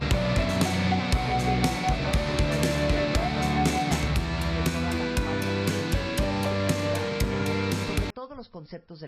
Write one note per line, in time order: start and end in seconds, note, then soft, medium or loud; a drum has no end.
0.00 0.10 D3 medium
0.00 0.11 G3 medium
0.00 0.10 A#3 medium
0.00 0.14 D4 medium
0.11 0.31 B1 loud
0.11 0.61 B2 loud
0.11 0.40 F#3 loud
0.11 0.38 B3 medium
0.11 0.36 D4 loud
0.11 0.39 D5 loud
0.11 kick loud
0.11 crash medium
0.36 0.97 F#2 loud
0.36 0.63 F#3 medium
0.36 0.63 B3 medium
0.36 0.65 D4 medium
0.36 0.62 E5 medium
0.36 kick medium
0.48 snare soft
0.61 1.11 B2 medium
0.61 0.89 F#3 medium
0.61 0.87 B3 medium
0.61 0.86 D4 medium
0.61 snare loud
0.61 crash medium
0.65 0.90 F#5 loud
0.87 1.12 F#3 medium
0.87 1.13 B3 medium
0.87 1.14 D4 medium
0.92 1.94 F#5 loud
1.12 1.72 B1 loud
1.12 1.61 B2 loud
1.12 1.62 F#3 loud
1.12 1.63 B3 loud
1.12 1.64 D4 loud
1.12 kick loud
1.12 crash medium
1.38 snare soft
1.62 2.12 B2 medium
1.62 1.89 F#3 loud
1.62 1.88 B3 medium
1.62 1.85 D4 medium
1.62 snare loud
1.62 crash medium
1.87 2.09 C#2 loud
1.87 2.13 F#3 medium
1.87 2.13 B3 medium
1.87 2.11 D4 medium
1.87 kick medium
1.92 2.03 E5 loud
2.06 2.15 D5 medium
2.13 2.34 D2 loud
2.13 2.62 D3 loud
2.13 2.40 F#3 loud
2.13 2.38 A3 loud
2.13 2.37 D4 loud
2.13 kick loud
2.13 crash medium
2.17 3.20 D5 loud
2.38 2.99 D2 medium
2.38 2.63 F#3 medium
2.38 2.64 A3 medium
2.38 2.65 D4 medium
2.38 kick loud
2.51 snare soft
2.63 3.12 D3 medium
2.63 2.90 F#3 medium
2.63 2.88 A3 medium
2.63 2.87 D4 medium
2.63 snare loud
2.63 crash medium
2.88 3.14 F#3 medium
2.88 3.15 A3 medium
2.88 3.16 D4 medium
2.88 kick medium
3.14 3.74 D2 loud
3.14 3.63 D3 loud
3.14 3.64 F#3 medium
3.14 3.65 A3 loud
3.14 3.66 D4 loud
3.14 3.88 F#5 medium
3.14 kick loud
3.14 crash medium
3.41 snare soft
3.64 4.14 D3 medium
3.64 3.91 F#3 medium
3.64 3.90 A3 medium
3.64 3.88 D4 medium
3.64 snare loud
3.64 crash medium
3.89 4.11 D2 loud
3.89 4.16 F#3 medium
3.89 4.15 A3 medium
3.89 4.14 D4 medium
3.89 snare medium
4.03 floor tom medium
4.15 4.96 E2 medium
4.15 4.64 E3 medium
4.15 4.42 G3 medium
4.15 4.40 B3 loud
4.15 4.38 E4 medium
4.15 kick loud
4.15 ride medium
4.39 4.66 G3 soft
4.39 4.66 B3 medium
4.39 4.67 E4 medium
4.39 ride medium
4.65 5.66 E3 medium
4.65 5.43 G3 medium
4.65 5.42 B3 medium
4.65 5.41 E4 medium
4.65 5.16 B4 medium
4.65 snare loud
4.65 ride medium
4.92 5.92 E4 medium
4.92 ride medium
5.17 5.78 G2 medium
5.17 6.20 G3 medium
5.17 5.96 B4 medium
5.17 kick medium
5.17 ride medium
5.42 6.20 E3 medium
5.42 5.67 G3 medium
5.42 5.68 B3 medium
5.42 5.70 E4 medium
5.42 ride medium
5.67 6.18 E3 medium
5.67 5.94 G3 medium
5.67 5.92 B3 medium
5.67 5.91 E4 medium
5.67 snare medium
5.67 ride medium
5.92 6.03 F#2 medium
5.92 6.19 G3 medium
5.92 6.18 B3 medium
5.92 6.17 E4 medium
5.92 6.19 C#5 medium
5.92 kick medium
5.92 ride medium
6.18 6.69 G2 medium
6.18 6.99 G2 medium
6.18 6.69 D3 medium
6.18 6.47 G3 medium
6.18 6.46 A#3 medium
6.18 6.26 D5 loud
6.18 kick medium
6.18 ride medium
6.22 6.45 D4 loud
6.43 6.71 A#3 medium
6.43 6.72 D4 medium
6.43 6.98 D5 medium
6.43 ride medium
6.48 6.70 G3 medium
6.69 7.72 G2 medium
6.69 7.71 D3 medium
6.69 7.48 G3 medium
6.69 7.47 A#3 medium
6.69 7.46 D4 medium
6.69 snare loud
6.69 ride loud
6.95 7.97 D4 medium
6.95 7.68 A#4 medium
6.95 ride medium
7.20 7.81 G2 medium
7.20 8.10 G3 medium
7.20 kick loud
7.20 ride loud
7.46 8.10 D3 medium
7.46 7.71 G3 medium
7.46 7.73 A#3 medium
7.46 7.74 D4 medium
7.46 ride medium
7.72 8.10 D3 medium
7.72 7.99 G3 medium
7.72 7.98 A#3 medium
7.72 7.96 D4 medium
7.72 snare medium
7.72 ride medium
7.96 8.10 F#2 medium
7.96 8.10 G3 medium
7.96 8.10 A#3 medium
7.96 8.10 D4 medium
7.96 kick medium
7.96 ride medium